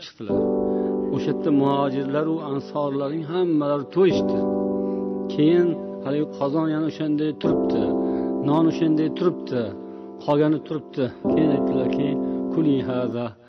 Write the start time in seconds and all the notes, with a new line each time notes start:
0.29 G3 B3
0.34 D4 F#4
0.38 A4
4.10 G3 B3
4.15 D4 F#4
4.19 B4
7.44 G3 C4
7.48 E4 F4
7.52 A4
11.24 G3 C4
11.29 F4 E5
11.33 A4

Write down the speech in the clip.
chiqdilar. O'sha yerda muhojirlaru ansorlarning hammalari to'yishdi. Keyin haligi qozon yana o'shanday turibdi non o'shanday turibdi qolgani turibdi. Keyin aytdilarki kuli haza